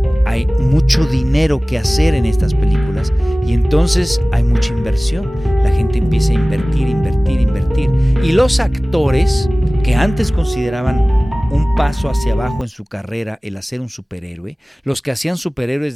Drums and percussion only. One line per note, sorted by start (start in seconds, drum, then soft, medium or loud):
0.04 kick loud
0.04 closed hi-hat medium
0.16 closed hi-hat medium
0.26 closed hi-hat medium
0.37 kick loud
0.37 closed hi-hat medium
0.49 closed hi-hat medium
0.60 kick loud
0.60 closed hi-hat medium
0.72 kick loud
0.72 closed hi-hat medium
0.94 snare loud
0.94 closed hi-hat medium
1.06 closed hi-hat medium
1.16 kick medium
1.16 closed hi-hat medium
1.28 closed hi-hat medium
1.39 closed hi-hat medium
1.51 closed hi-hat medium
1.62 closed hi-hat medium
1.84 kick loud
1.84 closed hi-hat medium
1.96 closed hi-hat medium
2.07 closed hi-hat medium
2.18 kick loud
2.18 closed hi-hat medium
2.29 closed hi-hat medium
2.40 kick loud
2.40 closed hi-hat medium
2.52 kick loud
2.52 closed hi-hat soft
2.52 open hi-hat medium
2.60 closed hi-hat medium
2.67 closed hi-hat medium
2.75 snare loud
2.75 closed hi-hat medium
2.86 closed hi-hat medium
2.97 kick medium
2.97 snare medium
2.97 closed hi-hat medium
3.08 closed hi-hat medium
3.19 closed hi-hat medium
3.31 closed hi-hat medium
3.42 kick loud
3.42 closed hi-hat medium
3.50 closed hi-hat medium
3.57 closed hi-hat medium
3.65 kick loud
3.65 closed hi-hat medium
3.76 closed hi-hat medium
3.87 closed hi-hat medium
3.98 kick loud
3.98 closed hi-hat medium
4.09 closed hi-hat medium
4.21 kick medium
4.21 closed hi-hat medium
4.32 kick loud
4.32 closed hi-hat medium
4.55 snare loud
4.55 closed hi-hat medium
4.66 closed hi-hat medium
4.77 kick loud
4.77 closed hi-hat medium
4.89 closed hi-hat medium
5.00 closed hi-hat medium
5.12 closed hi-hat medium
5.23 closed hi-hat medium
5.45 kick loud
5.45 closed hi-hat medium
5.57 closed hi-hat medium
5.67 closed hi-hat medium
5.79 kick loud
5.79 closed hi-hat medium
5.90 closed hi-hat medium
6.01 kick loud
6.01 closed hi-hat medium
6.13 kick loud
6.13 open hi-hat medium
6.36 snare loud
6.36 closed hi-hat medium
6.47 closed hi-hat medium
6.58 kick medium
6.58 snare medium
6.58 closed hi-hat medium
6.69 closed hi-hat medium
6.80 closed hi-hat medium
6.92 closed hi-hat medium
7.03 kick loud
7.03 closed hi-hat medium
7.26 kick loud
7.26 closed hi-hat medium
7.38 closed hi-hat medium
7.48 closed hi-hat medium
7.59 kick loud
7.59 closed hi-hat medium
7.71 closed hi-hat medium
7.82 kick loud
7.82 closed hi-hat medium
7.93 kick loud
7.93 closed hi-hat medium
8.16 snare loud
8.16 closed hi-hat medium
8.27 closed hi-hat medium
8.38 kick medium
8.38 closed hi-hat medium
8.49 closed hi-hat medium
8.61 closed hi-hat medium
8.73 closed hi-hat medium
8.84 closed hi-hat medium
9.06 kick loud
9.06 closed hi-hat medium
9.18 closed hi-hat medium
9.28 closed hi-hat medium
9.40 kick loud
9.40 closed hi-hat medium
9.51 closed hi-hat medium
9.62 kick loud
9.62 closed hi-hat medium
9.74 kick loud
9.74 closed hi-hat soft
9.74 open hi-hat medium
9.81 closed hi-hat medium
9.89 closed hi-hat medium
9.96 snare loud
9.96 closed hi-hat medium
10.08 closed hi-hat medium
10.19 kick medium
10.19 snare medium
10.19 closed hi-hat medium
10.30 closed hi-hat medium
10.87 kick loud
10.87 closed hi-hat medium
10.87 crash loud
10.98 closed hi-hat medium
11.09 closed hi-hat medium
11.20 kick loud
11.20 closed hi-hat medium
11.31 closed hi-hat medium
11.43 kick loud
11.43 closed hi-hat medium
11.54 kick loud
11.54 closed hi-hat medium
11.77 snare loud
11.77 closed hi-hat medium
11.88 closed hi-hat medium
11.99 kick medium
11.99 closed hi-hat medium
12.10 closed hi-hat medium
12.22 closed hi-hat medium
12.33 closed hi-hat medium
12.45 closed hi-hat medium